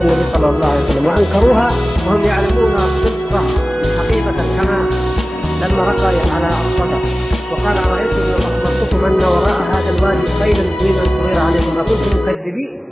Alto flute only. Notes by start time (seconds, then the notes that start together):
Already playing: B4
0.38 G#4
1.44 F#4
1.72 G#4
1.98 E4
2.25 F#4
3.31 F#4
3.58 B4
4.12 E4
4.38 F#4
5.45 F#4
5.73 A#4
6.26 D#4
6.54 F#4
7.58 F#4
7.85 A#4
8.38 B4
8.92 G#4
9.98 F#4
10.24 G#4
10.51 E4
10.78 F#4
11.31 E4
11.85 G#4